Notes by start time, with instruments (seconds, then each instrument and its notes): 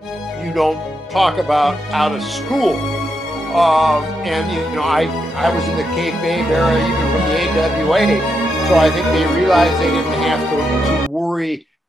0.03 double bass section G#1, cello section G#3, violin section G#4 D#5 G#5
0.16 violin section B4 G#5
0.29 cello section F#3, violin section G#4 D#5 F#5
0.43 cello section E3, violin section B4 E5 G#5
0.56 double bass section G#1, cello section D#3, violin section G#4 D#5
0.69 violin section B4 G#5
0.83 cello section C#3, violin section G#4 C#5 D#5
0.96 violin section B4 G#5
1.10 double bass section G#1, cello section D#3, violin section G#4 D#5, viola section B4
1.23 violin section B4 G#5
1.36 cello section E3, violin section G#4 D#5 E5
1.50 violin section B4 G#5
1.62 double bass section G#1, cello section F#3, violin section G#4 D#5 F#5, viola section D#5
1.76 violin section B4 G#5
1.90 cello section G#3, violin section G#4 D#5 G#5
2.04 violin section B4 G#5
2.17 double bass section G#1, cello section C#4, violin section E4 E5 C#6, viola section C#5
2.31 violin section G#4 C#5
2.44 violin section E4 E5, viola section A#4
2.58 violin section G#4 C#5
2.70 double bass section G#1, violin section E4 E5, viola section G#4
2.84 violin section G#4 C#5
2.97 violin section E4 E5
3.10 violin section G#4 C#5
3.23 double bass section G#1, viola section A#4, violin section A#4 D#5
3.37 violin section G4 G5
3.50 violin section A#4 D#5
3.63 violin section G4 G5
3.75 double bass section G#1, cello section A#3, violin section A#4 D#5 A#5
3.89 violin section G4 G5
4.01 cello section G3, violin section A#4 D#5 G5
4.15 violin section G4 G5
4.27 double bass section E2, cello section G#3, violin section B4 E5 G#5, viola section B4
4.40 violin section G#4 G#5
4.53 cello section A#3, violin section B4 E5 A#5
4.66 cello section B3, violin section G#4 G#5 B5
4.79 double bass section E2, cello section C#4, viola section G#4, violin section B4 E5 C#6
4.92 violin section G#4 G#5
5.06 cello section B3, violin section B4 E5 B5
5.19 violin section G#4 G#5
5.32 double bass section E2, cello section A#3, violin section B4 E5 A#5, viola section C#5
5.45 violin section G#4 G#5
5.59 cello section G#3, violin section B4 E5 G#5
5.72 cello section A#3, violin section G#4 G#5 A#5
5.85 double bass section E2, cello section B3, violin section B4 E5 B5, viola section B4
5.98 violin section G#4 G#5
6.11 cello section G#3, violin section B4 E5 G#5
6.24 violin section G#4 G#5
6.36 double bass section C#2, cello section A#3, violin section A#4 E5 A#5, viola section C#5
6.50 violin section G#4 C#5
6.64 violin section A#4 E5
6.77 violin section G#4 C#5
6.90 double bass section C#2, violin section A#4 E5
7.03 violin section G#4 C#5
7.16 cello section F#3, violin section A#4 E5 F#5
7.29 violin section G#4 C#5
7.42 double bass section C#2, cello section G#3, violin section A#4 E5 G#5
7.55 violin section G#4 C#5
7.67 cello section E3, violin section A#4 E5
7.81 cello section F#3, violin section G#4 C#5 F#5
7.94 double bass section C#2, cello section G#3, violin section A#4 E5 G#5, viola section C#5
8.08 violin section G#4 C#5
8.21 cello section A#3, violin section A#4 E5 A#5
8.35 violin section G#4 C#5
8.48 double bass section D#2, cello section D#4, violin section A#4 D#5 D#6
8.61 violin section G4 G5
8.75 violin section A#4 D#5
8.88 violin section G4 G5
9.01 double bass section D#2, violin section A#4 D#5, viola section B4
9.14 violin section G4 G5
9.26 cello section C#4, violin section A#4 D#5 C#6, viola section A#4
9.40 violin section G4 G5
9.53 double bass section D#2, cello section D#4, violin section A#4 D#5 D#6
9.67 violin section G4 G5
9.79 cello section C#4, violin section A#4 D#5 C#6
9.92 violin section G4 G5
10.05 double bass section D#2, cello section B3, viola section G4, violin section A#4 D#5 B5
10.19 violin section G4 G5
10.32 cello section A#3, violin section A#4 D#5 A#5
10.45 violin section G4 G5
10.57 double bass section C#2, cello section B3, violin section A#4 D#5 B5, viola section D#5
10.72 violin section G4 C#5
10.84 cello section C#4, violin section A#4 D#5 C#6
10.98 violin section G4 C#5